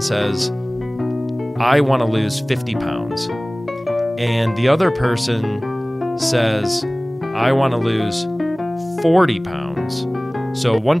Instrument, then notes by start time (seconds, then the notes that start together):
hollow-body jazz guitar
Already playing: C#3 F3 C4 D#4 G4
0.21 C3 F#4
0.41 B2 F#3 B3
0.81 B3
0.99 B2 D#4
1.39 A4
1.55 B2
1.97 D#4
2.15 C#3
2.56 B2
2.74 A#2 F3 D4 F4
3.11 A4
3.29 A#2 A#4
3.68 C#5
3.87 A#2 D5
4.27 A#4
4.46 A#2 C5
4.84 A4
5.03 C3 G3 A#3 A#4
5.44 G#4
5.62 C3 G4
6.01 F4
6.20 C3 E4
6.63 F4
6.81 C#3 F#4
7.21 E3 G4
7.39 F3 C4 D#4 G#4
7.81 G4
7.99 F3 F4
8.40 D#4
8.58 F3 F4
8.98 G#4
9.17 F3
9.77 C3 F#3 A#3 F#4
10.15 G4
10.34 C3 G#4
10.73 A#4